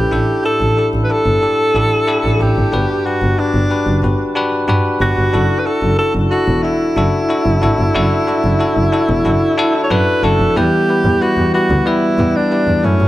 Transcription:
Already playing: tine electric piano C#4 E4 A4 B4 G5 A5, alto saxophone G4
0.11 double bass A1, tine electric piano A2 D4 E4 G4 A4
0.44 tine electric piano D4 E4 G4 A4, alto saxophone A4
0.61 double bass A1
0.77 tine electric piano D4 E4 G4 A4
0.94 double bass A1
1.04 alto saxophone B4
1.09 tine electric piano D4 E4 G4 A4, alto saxophone A4
1.26 double bass G1
1.42 tine electric piano D4 E4 G4 A4
1.75 double bass A1, tine electric piano D4 E4 G4 A4
2.07 tine electric piano D4 E4 G4 A4
2.24 double bass A1
2.39 double bass A1, tine electric piano D4 E4 G4 A4, alto saxophone G4
2.57 double bass G#1
2.72 double bass G1, tine electric piano G2 D4 F#4 G4 B4
3.06 tine electric piano D4 F#4 G4 B4, alto saxophone F#4
3.22 double bass G1
3.38 tine electric piano D4 F#4 G4 B4, alto saxophone D4
3.54 double bass G1
3.70 tine electric piano D4 F#4 G4 B4
3.87 double bass F#1
4.03 double bass G1, tine electric piano D4 F#4 G4 B4
4.35 tine electric piano D4 F#4 G4 B4
4.68 double bass G2, tine electric piano D4 F#4 G4 B4
5.01 double bass G1, tine electric piano D4 F#4 G4 B4, alto saxophone F#4
5.17 double bass G1
5.33 double bass F#1, tine electric piano D4 E4 F#4 A4
5.59 alto saxophone B4
5.66 tine electric piano D4 E4 F#4 A4, alto saxophone A4
5.83 double bass F#1
5.98 tine electric piano D4 E4 F#4 A4, alto saxophone A4
6.15 double bass F#1
6.30 tine electric piano D4 E4 F#4 A4, alto saxophone F#4
6.48 double bass E1
6.63 tine electric piano D4 E4 F#4 A4, alto saxophone E4
6.96 double bass F#1, tine electric piano D4 E4 F#4 A4
7.29 tine electric piano D4 E4 F#4 A4
7.46 double bass F#1
7.62 double bass G#1, tine electric piano D4 E4 F#4 A4
7.79 double bass G1
7.95 double bass F#1, tine electric piano D4 E4 F#4 A4
8.27 tine electric piano D4 E4 F#4 A4
8.44 double bass F#1
8.59 tine electric piano D4 E4 F#4 A4
8.77 double bass F#1
8.92 tine electric piano D4 E4 F#4 A4
9.09 double bass E1
9.25 double bass F#1, tine electric piano D4 E4 F#4 A4
9.57 tine electric piano D4 E4 F#4 A4
9.83 alto saxophone C#5
9.90 double bass F#2, tine electric piano D4 E4 F#4 B4, alto saxophone B4
10.23 double bass F#1, tine electric piano D4 E4 F#4 A4, alto saxophone A4
10.40 double bass F1
10.56 double bass E2, tine electric piano E3 G3 B3 E4 G4 B4, alto saxophone G4
10.89 tine electric piano G3 B3 E4 G4 B4
11.04 double bass E2
11.21 tine electric piano G3 B3 E4 G4 B4, alto saxophone F#4
11.37 double bass E2
11.54 tine electric piano G3 B3 E4 G4 B4, alto saxophone F#4
11.70 double bass D2
11.86 tine electric piano G3 B3 E4 G4 B4, alto saxophone E4
12.19 double bass E2, tine electric piano G3 B3 E4 G4 B4
12.36 alto saxophone D4
12.51 tine electric piano G3 B3 E4 G4 B4
12.67 double bass E2
12.83 double bass F#2, tine electric piano A3 C#4 E4 F#4 A4, alto saxophone C#4
13.00 double bass G2

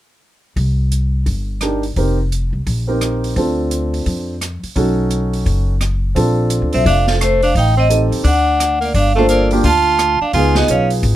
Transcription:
0.56 upright bass C2, kick, open hi-hat
0.92 closed hi-hat
1.26 upright bass G1, kick, open hi-hat
1.61 grand piano D4 D#4 G4 A#4, cross-stick, closed hi-hat
1.83 open hi-hat
1.96 upright bass F1, grand piano C4 D#4 G4 A#4, kick, open hi-hat
2.32 closed hi-hat
2.53 upright bass C2
2.66 upright bass A#1, kick, open hi-hat
2.87 grand piano C4 D#4 G4 A#4
3.01 cross-stick, closed hi-hat
3.24 open hi-hat
3.36 upright bass D2, grand piano C4 D4 F4 A4, kick, open hi-hat
3.71 closed hi-hat
3.94 open hi-hat
4.06 upright bass F2, kick, open hi-hat
4.41 cross-stick, closed hi-hat
4.63 muted upright bass stroke, open hi-hat
4.76 upright bass B1, grand piano C#4 D#4 F#4 A4, kick, open hi-hat
5.11 closed hi-hat
5.33 open hi-hat
5.46 upright bass F#1, kick, open hi-hat
5.81 cross-stick, closed hi-hat
6.15 upright bass A#1, grand piano C4 D4 F4 A4, kick, open hi-hat
6.50 closed hi-hat
6.62 upright bass D2
6.73 upright bass B1, tenor saxophone C4, vibraphone E5, open hi-hat
6.85 upright bass F1, tenor saxophone D4, vibraphone F5, kick, open hi-hat
7.07 tenor saxophone F3, vibraphone A4, snare
7.20 tenor saxophone A3, vibraphone C5, cross-stick, closed hi-hat
7.42 tenor saxophone D4, vibraphone F5, open hi-hat
7.55 upright bass A1, tenor saxophone D#4, vibraphone G5, kick, open hi-hat
7.77 tenor saxophone C4, vibraphone D#5
7.89 grand piano C4 D#4 G4 A4, closed hi-hat
8.12 upright bass D#2, open hi-hat
8.24 upright bass D2, tenor saxophone D4, vibraphone F#5, kick, open hi-hat
8.60 cross-stick, closed hi-hat
8.81 tenor saxophone A#3, open hi-hat
8.85 vibraphone D5
8.94 upright bass G1, tenor saxophone D4, kick, open hi-hat
8.99 vibraphone F5
9.15 tenor saxophone A3, grand piano A#3 D4 F4 A4, vibraphone C5
9.29 tenor saxophone A#3, vibraphone D5, closed hi-hat
9.51 grand piano A#3 D4 F4 G4, open hi-hat
9.64 upright bass D2, tenor saxophone F4, vibraphone A5, kick, open hi-hat
9.99 cross-stick, closed hi-hat
10.21 tenor saxophone D4, vibraphone F5, muted upright bass stroke
10.33 upright bass C#2, grand piano B3 D#4 F4 G#4, tenor saxophone F4, vibraphone G#5, kick, open hi-hat
10.55 tenor saxophone B3, vibraphone D#5, snare
10.68 upright bass B1, tenor saxophone C#4, vibraphone F5, closed hi-hat
10.90 open hi-hat
11.03 upright bass G#1, kick, open hi-hat

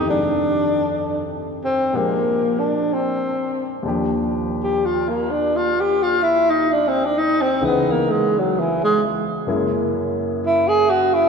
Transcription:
Already playing: grand piano F2
0.01 grand piano C3 D#3
0.07 grand piano G#3 G4, tenor saxophone D4
1.65 tenor saxophone C4
1.93 grand piano A#2 F3 G#3 C4 D4 G4, tenor saxophone A#3
2.59 tenor saxophone D4
2.93 tenor saxophone C4
3.83 grand piano D#2 A#2 F3 D4
3.88 grand piano G4
4.63 tenor saxophone G4
4.85 tenor saxophone F4
5.09 tenor saxophone A#3
5.31 tenor saxophone D4
5.56 tenor saxophone F4
5.80 tenor saxophone G4
6.03 tenor saxophone F4
6.23 tenor saxophone E4
6.50 tenor saxophone D#4
6.72 tenor saxophone D4
6.88 tenor saxophone C4
7.05 tenor saxophone D4
7.18 tenor saxophone D#4
7.41 tenor saxophone C4
7.61 grand piano C#2 C#3 E3 B3 D#4
7.65 tenor saxophone B3
7.91 tenor saxophone A#3
8.11 tenor saxophone G#3
8.39 tenor saxophone F#3
8.60 tenor saxophone E3
8.84 tenor saxophone G#3
9.47 grand piano F#2 C#3 G#3 A#3 E4
10.46 tenor saxophone E4
10.68 tenor saxophone G#4
10.90 tenor saxophone F#4
11.14 tenor saxophone E4

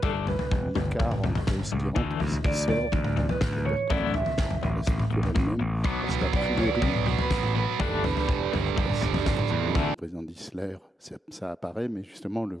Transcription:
0.02 picked electric bass G1, clean electric guitar G3 A3 D4 A4, kick, floor tom
0.27 clean electric guitar G3 A3 B4, floor tom
0.39 floor tom
0.51 picked electric bass E1, clean electric guitar G3 A3, kick
0.75 picked electric bass G1, clean electric guitar G3 A3, floor tom
0.99 picked electric bass G1, clean electric guitar G3 A3, kick, floor tom
1.11 mid tom
1.24 picked electric bass G1, clean electric guitar G3 A3, floor tom
1.35 floor tom
1.47 picked electric bass G1, clean electric guitar G3 A3, kick, snare, mid tom
1.59 mid tom
1.72 picked electric bass C#2, clean electric guitar G3 A3
1.95 picked electric bass D2, clean electric guitar D3 E3 A3, kick, floor tom
2.20 picked electric bass D2, clean electric guitar D3 E3, floor tom
2.32 floor tom
2.44 picked electric bass D2, clean electric guitar D3 E3 D5, kick
2.68 clean electric guitar D3 E3 D5, floor tom
2.92 picked electric bass D2, clean electric guitar D3 E3, kick, floor tom
3.04 mid tom
3.16 clean electric guitar D3 E3, floor tom
3.29 clean electric guitar B4, floor tom
3.41 picked electric bass D2, clean electric guitar D3 E3, kick, snare, mid tom
3.53 mid tom
3.65 clean electric guitar D3 E3 C#5
3.90 picked electric bass A1, clean electric guitar A3 B3 E4 D5, kick, floor tom
4.14 clean electric guitar A3 B3 E5, floor tom
4.26 floor tom
4.38 picked electric bass G1, clean electric guitar A3 B3, kick, snare
4.50 floor tom
4.63 picked electric bass A1, clean electric guitar A3 B3, floor tom
4.87 picked electric bass A1, clean electric guitar A3 B3, kick, floor tom
4.99 mid tom
5.10 picked electric bass A1, clean electric guitar A3 B3
5.23 floor tom
5.35 picked electric bass A1, clean electric guitar A3 B3, kick, mid tom
5.59 picked electric bass A1, clean electric guitar A3 B3
5.84 picked electric bass B1, clean electric guitar B2 F#3 B3, kick, floor tom
6.08 picked electric bass B1, clean electric guitar B2 F#3, distorted electric guitar B3, floor tom
6.21 floor tom
6.33 picked electric bass B1, clean electric guitar B2 F#3 D5, distorted electric guitar B3, kick
6.57 clean electric guitar B2 F#3 D5, distorted electric guitar B3, floor tom
6.81 picked electric bass B1, clean electric guitar B2 F#3, distorted electric guitar B3, kick, floor tom
6.94 mid tom
7.06 clean electric guitar B2 F#3, distorted electric guitar B3, floor tom
7.18 clean electric guitar B4, floor tom
7.31 picked electric bass A1, clean electric guitar B2 F#3, distorted electric guitar B3, kick, snare, mid tom
7.43 mid tom
7.55 clean electric guitar B2 F#3 B4, distorted electric guitar B3
7.79 picked electric bass G1, distorted electric guitar G2 D3, clean electric guitar G3 A3 D4 A4, kick, floor tom
8.04 distorted electric guitar G2 D3, clean electric guitar G3 A3 B4, floor tom
8.17 floor tom
8.28 picked electric bass E1, distorted electric guitar G2 D3, clean electric guitar G3 A3, kick
8.53 picked electric bass G1, distorted electric guitar G2 D3, clean electric guitar G3 A3, floor tom
8.76 picked electric bass G1, distorted electric guitar G2 D3, clean electric guitar G3 A3, kick, floor tom
8.90 mid tom
9.01 picked electric bass G1, distorted electric guitar G2 D3, clean electric guitar G3 A3, floor tom
9.14 floor tom
9.26 picked electric bass G1, distorted electric guitar G2 D3, clean electric guitar G3 A3, kick, snare, mid tom
9.39 mid tom
9.50 picked electric bass E2, distorted electric guitar G2 D3, clean electric guitar G3 A3
9.75 picked electric bass D2, clean electric guitar D3 E3 A3, distorted electric guitar D4, kick, floor tom

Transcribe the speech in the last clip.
l'écart entre ce qui rentre et ce qui sort avec les pertes en ligne par la structure elle-même? Parce qu'a priori, euh, je ne sais pas si concernant le président Dissler, ça, apparaît, mais justement le